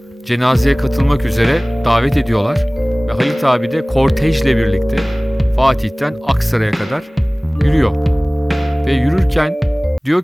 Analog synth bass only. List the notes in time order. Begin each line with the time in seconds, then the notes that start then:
0.56 A#1
2.13 A1
2.57 A#1
2.77 A#1
3.90 A#1
4.09 A1
5.67 G1
6.11 A1
6.30 A1
7.43 D#2
7.62 D2
9.19 C2
9.63 D2
9.83 D2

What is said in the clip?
cenazeye katılmak üzere davet ediyorlar. Ve Halit abi de kortejle birlikte Fatih'ten Aksaray'a kadar yürüyor. Ve yürürken diyor